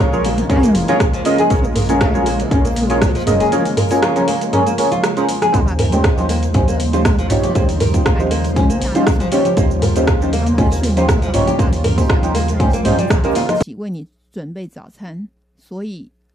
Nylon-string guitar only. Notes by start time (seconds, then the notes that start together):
0.00 F4
0.25 A#3
0.50 C#4
0.64 A#3
0.89 F4
1.14 F3
1.39 G#4
1.51 A#3
1.76 A#4
2.01 F4
2.26 A#3
2.51 C#4
2.65 A#3
2.90 F4
3.15 F3
3.41 G#4
3.52 A#3
3.77 A#4
4.03 F4
4.28 A#3
4.53 C#4
4.67 A#3
4.91 F4
5.17 F3
5.42 G#4
5.54 A#3
5.79 A#4
6.04 F4
6.29 A#3
6.54 C#4
6.68 A#3
6.93 F4
7.19 F3
7.44 G4
7.55 A#3
7.81 A#4
8.06 F4
8.31 A#3
8.56 C#4
8.70 A#3
8.95 F4
9.20 F3
9.45 G4
9.57 A#3
9.82 A#4
10.08 F4
10.33 A#3
10.58 C#4
10.71 A#3
10.97 F4
11.22 F3
11.47 G4
11.59 A#3
11.84 A#4
12.09 F4
12.35 A#3
12.60 C#4
12.73 A#3
12.98 G3
13.24 A#3
13.35 F4
13.49 D#4